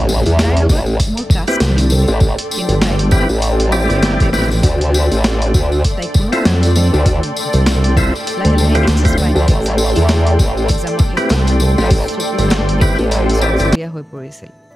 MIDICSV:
0, 0, Header, 1, 7, 480
1, 0, Start_track
1, 0, Key_signature, 0, "minor"
1, 0, Tempo, 606061
1, 1748, Time_signature, 4, 2, 24, 8
1, 10893, End_track
2, 0, Start_track
2, 0, Title_t, "Ambient pad"
2, 0, Program_c, 0, 92
2, 0, Note_on_c, 0, 69, 87
2, 20, Note_on_c, 0, 74, 89
2, 212, Note_on_c, 0, 79, 80
2, 323, Note_on_c, 0, 84, 71
2, 10893, Note_off_c, 0, 69, 0
2, 10893, Note_off_c, 0, 74, 0
2, 10893, Note_off_c, 0, 79, 0
2, 10893, Note_off_c, 0, 84, 0
2, 10893, End_track
3, 0, Start_track
3, 0, Title_t, "Tonewheel organ"
3, 0, Program_c, 1, 16
3, 1169, Note_on_c, 1, 64, 89
3, 1169, Note_on_c, 1, 67, 89
3, 1169, Note_on_c, 1, 71, 107
3, 1170, Note_on_c, 1, 60, 98
3, 1264, Note_off_c, 1, 60, 0
3, 1264, Note_off_c, 1, 64, 0
3, 1264, Note_off_c, 1, 67, 0
3, 1264, Note_off_c, 1, 71, 0
3, 2468, Note_on_c, 1, 60, 78
3, 2468, Note_on_c, 1, 64, 70
3, 2468, Note_on_c, 1, 67, 71
3, 2468, Note_on_c, 1, 71, 83
3, 2601, Note_off_c, 1, 67, 0
3, 2602, Note_off_c, 1, 60, 0
3, 2602, Note_off_c, 1, 64, 0
3, 2602, Note_off_c, 1, 71, 0
3, 2947, Note_on_c, 1, 74, 87
3, 2948, Note_on_c, 1, 60, 77
3, 2948, Note_on_c, 1, 64, 69
3, 2949, Note_on_c, 1, 67, 72
3, 3404, Note_off_c, 1, 60, 0
3, 3404, Note_off_c, 1, 64, 0
3, 3404, Note_off_c, 1, 67, 0
3, 3404, Note_off_c, 1, 74, 0
3, 3427, Note_on_c, 1, 64, 73
3, 3427, Note_on_c, 1, 67, 70
3, 3427, Note_on_c, 1, 71, 86
3, 3428, Note_on_c, 1, 60, 78
3, 3561, Note_off_c, 1, 64, 0
3, 3561, Note_off_c, 1, 67, 0
3, 3561, Note_off_c, 1, 71, 0
3, 3562, Note_off_c, 1, 60, 0
3, 5007, Note_on_c, 1, 60, 93
3, 5007, Note_on_c, 1, 64, 89
3, 5007, Note_on_c, 1, 65, 89
3, 5007, Note_on_c, 1, 69, 107
3, 5103, Note_off_c, 1, 60, 0
3, 5103, Note_off_c, 1, 64, 0
3, 5103, Note_off_c, 1, 65, 0
3, 5103, Note_off_c, 1, 69, 0
3, 6310, Note_on_c, 1, 60, 75
3, 6310, Note_on_c, 1, 64, 69
3, 6310, Note_on_c, 1, 65, 69
3, 6310, Note_on_c, 1, 69, 81
3, 6443, Note_off_c, 1, 60, 0
3, 6443, Note_off_c, 1, 64, 0
3, 6443, Note_off_c, 1, 65, 0
3, 6443, Note_off_c, 1, 69, 0
3, 6930, Note_on_c, 1, 60, 86
3, 6930, Note_on_c, 1, 64, 79
3, 6930, Note_on_c, 1, 65, 77
3, 6931, Note_on_c, 1, 67, 92
3, 7024, Note_off_c, 1, 64, 0
3, 7024, Note_off_c, 1, 65, 0
3, 7025, Note_off_c, 1, 60, 0
3, 7025, Note_off_c, 1, 67, 0
3, 7168, Note_on_c, 1, 60, 82
3, 7168, Note_on_c, 1, 72, 92
3, 7169, Note_on_c, 1, 64, 75
3, 7169, Note_on_c, 1, 65, 77
3, 7263, Note_off_c, 1, 60, 0
3, 7263, Note_off_c, 1, 72, 0
3, 7264, Note_off_c, 1, 64, 0
3, 7264, Note_off_c, 1, 65, 0
3, 8846, Note_on_c, 1, 60, 98
3, 8847, Note_on_c, 1, 64, 90
3, 8847, Note_on_c, 1, 67, 90
3, 8847, Note_on_c, 1, 71, 105
3, 8943, Note_off_c, 1, 60, 0
3, 8943, Note_off_c, 1, 64, 0
3, 8943, Note_off_c, 1, 67, 0
3, 8943, Note_off_c, 1, 71, 0
3, 10148, Note_on_c, 1, 60, 78
3, 10149, Note_on_c, 1, 64, 74
3, 10149, Note_on_c, 1, 67, 68
3, 10149, Note_on_c, 1, 71, 87
3, 10282, Note_off_c, 1, 60, 0
3, 10282, Note_off_c, 1, 64, 0
3, 10282, Note_off_c, 1, 67, 0
3, 10282, Note_off_c, 1, 71, 0
3, 10627, Note_on_c, 1, 64, 69
3, 10628, Note_on_c, 1, 60, 74
3, 10628, Note_on_c, 1, 67, 69
3, 10629, Note_on_c, 1, 74, 85
3, 10893, Note_off_c, 1, 60, 0
3, 10893, Note_off_c, 1, 64, 0
3, 10893, Note_off_c, 1, 67, 0
3, 10893, Note_off_c, 1, 74, 0
3, 10893, End_track
4, 0, Start_track
4, 0, Title_t, "Wobble bass"
4, 0, Program_c, 2, 39
4, 1268, Note_on_c, 2, 36, 98
4, 1626, Note_off_c, 2, 36, 0
4, 2125, Note_on_c, 2, 31, 101
4, 2584, Note_off_c, 2, 31, 0
4, 3087, Note_on_c, 2, 31, 101
4, 3305, Note_off_c, 2, 31, 0
4, 3330, Note_on_c, 2, 33, 97
4, 3653, Note_off_c, 2, 33, 0
4, 5108, Note_on_c, 2, 41, 100
4, 5466, Note_off_c, 2, 41, 0
4, 5969, Note_on_c, 2, 36, 97
4, 6426, Note_off_c, 2, 36, 0
4, 6689, Note_on_c, 2, 38, 94
4, 7012, Note_off_c, 2, 38, 0
4, 7028, Note_on_c, 2, 38, 99
4, 7386, Note_off_c, 2, 38, 0
4, 8950, Note_on_c, 2, 36, 97
4, 9307, Note_off_c, 2, 36, 0
4, 9807, Note_on_c, 2, 31, 95
4, 10265, Note_off_c, 2, 31, 0
4, 10768, Note_on_c, 2, 31, 100
4, 10893, Note_off_c, 2, 31, 0
4, 10893, End_track
5, 0, Start_track
5, 0, Title_t, "Wobble bass"
5, 0, Program_c, 3, 39
5, 0, Note_on_c, 3, 33, 95
5, 186, Note_off_c, 3, 33, 0
5, 205, Note_on_c, 3, 40, 96
5, 531, Note_off_c, 3, 40, 0
5, 549, Note_on_c, 3, 33, 100
5, 772, Note_off_c, 3, 33, 0
5, 1649, Note_on_c, 3, 33, 97
5, 1866, Note_off_c, 3, 33, 0
5, 2607, Note_on_c, 3, 33, 96
5, 3065, Note_off_c, 3, 33, 0
5, 3669, Note_on_c, 3, 38, 92
5, 4026, Note_off_c, 3, 38, 0
5, 4049, Note_on_c, 3, 33, 97
5, 4373, Note_off_c, 3, 33, 0
5, 4390, Note_on_c, 3, 38, 103
5, 4613, Note_off_c, 3, 38, 0
5, 5490, Note_on_c, 3, 38, 98
5, 5707, Note_off_c, 3, 38, 0
5, 7408, Note_on_c, 3, 38, 99
5, 7492, Note_off_c, 3, 38, 0
5, 7510, Note_on_c, 3, 33, 98
5, 7867, Note_off_c, 3, 33, 0
5, 7888, Note_on_c, 3, 40, 93
5, 8212, Note_off_c, 3, 40, 0
5, 8229, Note_on_c, 3, 33, 98
5, 8453, Note_off_c, 3, 33, 0
5, 9330, Note_on_c, 3, 33, 100
5, 9547, Note_off_c, 3, 33, 0
5, 10288, Note_on_c, 3, 33, 92
5, 10746, Note_off_c, 3, 33, 0
5, 10893, End_track
6, 0, Start_track
6, 0, Title_t, "Impact"
6, 0, Program_c, 4, 103
6, 0, Note_on_c, 4, 60, 75
6, 1748, Note_off_c, 4, 60, 0
6, 10893, End_track
7, 0, Start_track
7, 0, Title_t, "Drums"
7, 69, Note_on_c, 9, 54, 87
7, 149, Note_off_c, 9, 54, 0
7, 204, Note_on_c, 9, 54, 36
7, 209, Note_on_c, 9, 42, 38
7, 283, Note_off_c, 9, 54, 0
7, 289, Note_off_c, 9, 42, 0
7, 308, Note_on_c, 9, 54, 50
7, 309, Note_on_c, 9, 38, 118
7, 309, Note_on_c, 9, 42, 83
7, 387, Note_off_c, 9, 54, 0
7, 388, Note_off_c, 9, 38, 0
7, 388, Note_off_c, 9, 42, 0
7, 449, Note_on_c, 9, 42, 56
7, 528, Note_off_c, 9, 42, 0
7, 549, Note_on_c, 9, 36, 105
7, 549, Note_on_c, 9, 54, 85
7, 550, Note_on_c, 9, 40, 39
7, 628, Note_off_c, 9, 36, 0
7, 628, Note_off_c, 9, 54, 0
7, 629, Note_off_c, 9, 40, 0
7, 683, Note_on_c, 9, 54, 33
7, 762, Note_off_c, 9, 54, 0
7, 789, Note_on_c, 9, 36, 64
7, 789, Note_on_c, 9, 42, 85
7, 790, Note_on_c, 9, 54, 55
7, 868, Note_off_c, 9, 36, 0
7, 868, Note_off_c, 9, 42, 0
7, 869, Note_off_c, 9, 54, 0
7, 929, Note_on_c, 9, 42, 56
7, 1008, Note_off_c, 9, 42, 0
7, 1028, Note_on_c, 9, 36, 106
7, 1034, Note_on_c, 9, 54, 85
7, 1108, Note_off_c, 9, 36, 0
7, 1113, Note_off_c, 9, 54, 0
7, 1166, Note_on_c, 9, 54, 40
7, 1170, Note_on_c, 9, 40, 41
7, 1170, Note_on_c, 9, 42, 38
7, 1245, Note_off_c, 9, 54, 0
7, 1249, Note_off_c, 9, 40, 0
7, 1249, Note_off_c, 9, 42, 0
7, 1269, Note_on_c, 9, 38, 116
7, 1269, Note_on_c, 9, 42, 83
7, 1271, Note_on_c, 9, 54, 58
7, 1349, Note_off_c, 9, 38, 0
7, 1349, Note_off_c, 9, 42, 0
7, 1350, Note_off_c, 9, 54, 0
7, 1410, Note_on_c, 9, 42, 60
7, 1411, Note_on_c, 9, 54, 37
7, 1489, Note_off_c, 9, 42, 0
7, 1491, Note_off_c, 9, 54, 0
7, 1504, Note_on_c, 9, 54, 92
7, 1584, Note_off_c, 9, 54, 0
7, 1644, Note_on_c, 9, 54, 42
7, 1723, Note_off_c, 9, 54, 0
7, 1745, Note_on_c, 9, 54, 55
7, 1748, Note_on_c, 9, 36, 126
7, 1825, Note_off_c, 9, 54, 0
7, 1828, Note_off_c, 9, 36, 0
7, 1889, Note_on_c, 9, 42, 85
7, 1968, Note_off_c, 9, 42, 0
7, 1991, Note_on_c, 9, 54, 99
7, 2070, Note_off_c, 9, 54, 0
7, 2128, Note_on_c, 9, 54, 37
7, 2129, Note_on_c, 9, 42, 41
7, 2207, Note_off_c, 9, 54, 0
7, 2208, Note_off_c, 9, 42, 0
7, 2229, Note_on_c, 9, 38, 127
7, 2229, Note_on_c, 9, 42, 88
7, 2237, Note_on_c, 9, 54, 56
7, 2308, Note_off_c, 9, 38, 0
7, 2308, Note_off_c, 9, 42, 0
7, 2317, Note_off_c, 9, 54, 0
7, 2369, Note_on_c, 9, 42, 54
7, 2448, Note_off_c, 9, 42, 0
7, 2464, Note_on_c, 9, 54, 89
7, 2469, Note_on_c, 9, 36, 112
7, 2543, Note_off_c, 9, 54, 0
7, 2548, Note_off_c, 9, 36, 0
7, 2606, Note_on_c, 9, 54, 42
7, 2685, Note_off_c, 9, 54, 0
7, 2709, Note_on_c, 9, 42, 88
7, 2710, Note_on_c, 9, 54, 51
7, 2788, Note_off_c, 9, 42, 0
7, 2790, Note_off_c, 9, 54, 0
7, 2850, Note_on_c, 9, 42, 58
7, 2929, Note_off_c, 9, 42, 0
7, 2948, Note_on_c, 9, 54, 94
7, 3027, Note_off_c, 9, 54, 0
7, 3089, Note_on_c, 9, 42, 37
7, 3090, Note_on_c, 9, 54, 42
7, 3168, Note_off_c, 9, 42, 0
7, 3170, Note_off_c, 9, 54, 0
7, 3187, Note_on_c, 9, 54, 52
7, 3189, Note_on_c, 9, 38, 123
7, 3189, Note_on_c, 9, 40, 36
7, 3189, Note_on_c, 9, 42, 85
7, 3266, Note_off_c, 9, 54, 0
7, 3268, Note_off_c, 9, 38, 0
7, 3268, Note_off_c, 9, 40, 0
7, 3268, Note_off_c, 9, 42, 0
7, 3329, Note_on_c, 9, 36, 108
7, 3329, Note_on_c, 9, 42, 59
7, 3330, Note_on_c, 9, 54, 36
7, 3408, Note_off_c, 9, 36, 0
7, 3408, Note_off_c, 9, 42, 0
7, 3409, Note_off_c, 9, 54, 0
7, 3430, Note_on_c, 9, 40, 51
7, 3435, Note_on_c, 9, 54, 93
7, 3499, Note_off_c, 9, 40, 0
7, 3499, Note_on_c, 9, 40, 41
7, 3514, Note_off_c, 9, 54, 0
7, 3569, Note_off_c, 9, 40, 0
7, 3569, Note_on_c, 9, 40, 35
7, 3574, Note_on_c, 9, 54, 43
7, 3620, Note_off_c, 9, 40, 0
7, 3620, Note_on_c, 9, 40, 28
7, 3653, Note_off_c, 9, 54, 0
7, 3667, Note_on_c, 9, 54, 61
7, 3669, Note_on_c, 9, 36, 122
7, 3670, Note_on_c, 9, 42, 85
7, 3700, Note_off_c, 9, 40, 0
7, 3746, Note_off_c, 9, 54, 0
7, 3748, Note_off_c, 9, 36, 0
7, 3749, Note_off_c, 9, 42, 0
7, 3811, Note_on_c, 9, 42, 56
7, 3890, Note_off_c, 9, 42, 0
7, 3915, Note_on_c, 9, 54, 106
7, 3994, Note_off_c, 9, 54, 0
7, 4051, Note_on_c, 9, 54, 44
7, 4052, Note_on_c, 9, 42, 36
7, 4131, Note_off_c, 9, 42, 0
7, 4131, Note_off_c, 9, 54, 0
7, 4151, Note_on_c, 9, 54, 50
7, 4152, Note_on_c, 9, 38, 127
7, 4152, Note_on_c, 9, 42, 86
7, 4230, Note_off_c, 9, 54, 0
7, 4231, Note_off_c, 9, 38, 0
7, 4231, Note_off_c, 9, 42, 0
7, 4291, Note_on_c, 9, 42, 56
7, 4370, Note_off_c, 9, 42, 0
7, 4390, Note_on_c, 9, 36, 113
7, 4390, Note_on_c, 9, 54, 97
7, 4392, Note_on_c, 9, 40, 36
7, 4469, Note_off_c, 9, 36, 0
7, 4470, Note_off_c, 9, 54, 0
7, 4471, Note_off_c, 9, 40, 0
7, 4530, Note_on_c, 9, 54, 38
7, 4609, Note_off_c, 9, 54, 0
7, 4628, Note_on_c, 9, 54, 51
7, 4630, Note_on_c, 9, 36, 66
7, 4630, Note_on_c, 9, 42, 84
7, 4707, Note_off_c, 9, 54, 0
7, 4709, Note_off_c, 9, 36, 0
7, 4709, Note_off_c, 9, 42, 0
7, 4770, Note_on_c, 9, 42, 53
7, 4850, Note_off_c, 9, 42, 0
7, 4865, Note_on_c, 9, 54, 79
7, 4870, Note_on_c, 9, 36, 104
7, 4944, Note_off_c, 9, 54, 0
7, 4949, Note_off_c, 9, 36, 0
7, 5009, Note_on_c, 9, 40, 39
7, 5009, Note_on_c, 9, 42, 37
7, 5011, Note_on_c, 9, 54, 42
7, 5089, Note_off_c, 9, 40, 0
7, 5089, Note_off_c, 9, 42, 0
7, 5090, Note_off_c, 9, 54, 0
7, 5110, Note_on_c, 9, 54, 58
7, 5111, Note_on_c, 9, 38, 120
7, 5111, Note_on_c, 9, 42, 80
7, 5189, Note_off_c, 9, 54, 0
7, 5190, Note_off_c, 9, 38, 0
7, 5190, Note_off_c, 9, 42, 0
7, 5250, Note_on_c, 9, 42, 59
7, 5250, Note_on_c, 9, 54, 39
7, 5329, Note_off_c, 9, 42, 0
7, 5329, Note_off_c, 9, 54, 0
7, 5351, Note_on_c, 9, 54, 91
7, 5430, Note_off_c, 9, 54, 0
7, 5494, Note_on_c, 9, 54, 43
7, 5573, Note_off_c, 9, 54, 0
7, 5589, Note_on_c, 9, 42, 80
7, 5590, Note_on_c, 9, 36, 126
7, 5593, Note_on_c, 9, 54, 51
7, 5669, Note_off_c, 9, 36, 0
7, 5669, Note_off_c, 9, 42, 0
7, 5672, Note_off_c, 9, 54, 0
7, 5728, Note_on_c, 9, 42, 53
7, 5808, Note_off_c, 9, 42, 0
7, 5833, Note_on_c, 9, 54, 91
7, 5913, Note_off_c, 9, 54, 0
7, 5964, Note_on_c, 9, 54, 45
7, 5970, Note_on_c, 9, 42, 37
7, 6044, Note_off_c, 9, 54, 0
7, 6049, Note_off_c, 9, 42, 0
7, 6070, Note_on_c, 9, 38, 124
7, 6070, Note_on_c, 9, 42, 79
7, 6074, Note_on_c, 9, 54, 52
7, 6149, Note_off_c, 9, 38, 0
7, 6149, Note_off_c, 9, 42, 0
7, 6153, Note_off_c, 9, 54, 0
7, 6210, Note_on_c, 9, 42, 54
7, 6290, Note_off_c, 9, 42, 0
7, 6310, Note_on_c, 9, 36, 109
7, 6313, Note_on_c, 9, 54, 86
7, 6389, Note_off_c, 9, 36, 0
7, 6392, Note_off_c, 9, 54, 0
7, 6457, Note_on_c, 9, 54, 39
7, 6537, Note_off_c, 9, 54, 0
7, 6549, Note_on_c, 9, 54, 55
7, 6550, Note_on_c, 9, 42, 82
7, 6628, Note_off_c, 9, 54, 0
7, 6629, Note_off_c, 9, 42, 0
7, 6690, Note_on_c, 9, 42, 55
7, 6769, Note_off_c, 9, 42, 0
7, 6796, Note_on_c, 9, 54, 82
7, 6875, Note_off_c, 9, 54, 0
7, 6929, Note_on_c, 9, 54, 44
7, 6930, Note_on_c, 9, 42, 36
7, 7008, Note_off_c, 9, 54, 0
7, 7009, Note_off_c, 9, 42, 0
7, 7029, Note_on_c, 9, 38, 125
7, 7029, Note_on_c, 9, 40, 33
7, 7029, Note_on_c, 9, 42, 77
7, 7034, Note_on_c, 9, 54, 57
7, 7108, Note_off_c, 9, 38, 0
7, 7108, Note_off_c, 9, 40, 0
7, 7108, Note_off_c, 9, 42, 0
7, 7114, Note_off_c, 9, 54, 0
7, 7168, Note_on_c, 9, 42, 52
7, 7171, Note_on_c, 9, 36, 109
7, 7171, Note_on_c, 9, 54, 34
7, 7247, Note_off_c, 9, 42, 0
7, 7250, Note_off_c, 9, 36, 0
7, 7250, Note_off_c, 9, 54, 0
7, 7267, Note_on_c, 9, 40, 53
7, 7268, Note_on_c, 9, 54, 83
7, 7346, Note_off_c, 9, 40, 0
7, 7347, Note_off_c, 9, 54, 0
7, 7411, Note_on_c, 9, 54, 41
7, 7490, Note_off_c, 9, 54, 0
7, 7508, Note_on_c, 9, 42, 76
7, 7508, Note_on_c, 9, 54, 50
7, 7510, Note_on_c, 9, 36, 119
7, 7587, Note_off_c, 9, 42, 0
7, 7587, Note_off_c, 9, 54, 0
7, 7589, Note_off_c, 9, 36, 0
7, 7650, Note_on_c, 9, 42, 54
7, 7729, Note_off_c, 9, 42, 0
7, 7745, Note_on_c, 9, 54, 91
7, 7825, Note_off_c, 9, 54, 0
7, 7885, Note_on_c, 9, 54, 43
7, 7889, Note_on_c, 9, 42, 35
7, 7964, Note_off_c, 9, 54, 0
7, 7968, Note_off_c, 9, 42, 0
7, 7987, Note_on_c, 9, 54, 50
7, 7990, Note_on_c, 9, 38, 120
7, 7990, Note_on_c, 9, 42, 79
7, 8066, Note_off_c, 9, 54, 0
7, 8069, Note_off_c, 9, 38, 0
7, 8069, Note_off_c, 9, 42, 0
7, 8130, Note_on_c, 9, 42, 51
7, 8209, Note_off_c, 9, 42, 0
7, 8229, Note_on_c, 9, 40, 38
7, 8230, Note_on_c, 9, 36, 104
7, 8231, Note_on_c, 9, 54, 97
7, 8309, Note_off_c, 9, 36, 0
7, 8309, Note_off_c, 9, 40, 0
7, 8311, Note_off_c, 9, 54, 0
7, 8373, Note_on_c, 9, 54, 34
7, 8452, Note_off_c, 9, 54, 0
7, 8461, Note_on_c, 9, 54, 53
7, 8469, Note_on_c, 9, 42, 75
7, 8470, Note_on_c, 9, 36, 61
7, 8540, Note_off_c, 9, 54, 0
7, 8548, Note_off_c, 9, 42, 0
7, 8549, Note_off_c, 9, 36, 0
7, 8610, Note_on_c, 9, 42, 50
7, 8689, Note_off_c, 9, 42, 0
7, 8702, Note_on_c, 9, 54, 90
7, 8709, Note_on_c, 9, 36, 110
7, 8781, Note_off_c, 9, 54, 0
7, 8788, Note_off_c, 9, 36, 0
7, 8846, Note_on_c, 9, 54, 41
7, 8850, Note_on_c, 9, 40, 38
7, 8850, Note_on_c, 9, 42, 35
7, 8926, Note_off_c, 9, 54, 0
7, 8929, Note_off_c, 9, 40, 0
7, 8929, Note_off_c, 9, 42, 0
7, 8943, Note_on_c, 9, 54, 49
7, 8951, Note_on_c, 9, 38, 118
7, 8951, Note_on_c, 9, 42, 77
7, 9022, Note_off_c, 9, 54, 0
7, 9030, Note_off_c, 9, 38, 0
7, 9030, Note_off_c, 9, 42, 0
7, 9086, Note_on_c, 9, 54, 36
7, 9090, Note_on_c, 9, 42, 55
7, 9165, Note_off_c, 9, 54, 0
7, 9169, Note_off_c, 9, 42, 0
7, 9186, Note_on_c, 9, 54, 94
7, 9265, Note_off_c, 9, 54, 0
7, 9330, Note_on_c, 9, 54, 40
7, 9409, Note_off_c, 9, 54, 0
7, 9427, Note_on_c, 9, 54, 48
7, 9429, Note_on_c, 9, 36, 120
7, 9429, Note_on_c, 9, 42, 75
7, 9507, Note_off_c, 9, 54, 0
7, 9508, Note_off_c, 9, 36, 0
7, 9508, Note_off_c, 9, 42, 0
7, 9569, Note_on_c, 9, 42, 53
7, 9648, Note_off_c, 9, 42, 0
7, 9661, Note_on_c, 9, 54, 82
7, 9740, Note_off_c, 9, 54, 0
7, 9807, Note_on_c, 9, 54, 39
7, 9809, Note_on_c, 9, 42, 37
7, 9887, Note_off_c, 9, 54, 0
7, 9889, Note_off_c, 9, 42, 0
7, 9901, Note_on_c, 9, 54, 48
7, 9909, Note_on_c, 9, 38, 120
7, 9909, Note_on_c, 9, 42, 77
7, 9981, Note_off_c, 9, 54, 0
7, 9988, Note_off_c, 9, 38, 0
7, 9988, Note_off_c, 9, 42, 0
7, 10049, Note_on_c, 9, 42, 49
7, 10129, Note_off_c, 9, 42, 0
7, 10148, Note_on_c, 9, 54, 81
7, 10149, Note_on_c, 9, 36, 106
7, 10227, Note_off_c, 9, 54, 0
7, 10228, Note_off_c, 9, 36, 0
7, 10284, Note_on_c, 9, 54, 37
7, 10363, Note_off_c, 9, 54, 0
7, 10384, Note_on_c, 9, 54, 50
7, 10389, Note_on_c, 9, 42, 75
7, 10464, Note_off_c, 9, 54, 0
7, 10468, Note_off_c, 9, 42, 0
7, 10529, Note_on_c, 9, 42, 54
7, 10609, Note_off_c, 9, 42, 0
7, 10624, Note_on_c, 9, 54, 73
7, 10703, Note_off_c, 9, 54, 0
7, 10767, Note_on_c, 9, 54, 41
7, 10769, Note_on_c, 9, 42, 37
7, 10846, Note_off_c, 9, 54, 0
7, 10849, Note_off_c, 9, 42, 0
7, 10868, Note_on_c, 9, 54, 50
7, 10893, Note_off_c, 9, 54, 0
7, 10893, End_track
0, 0, End_of_file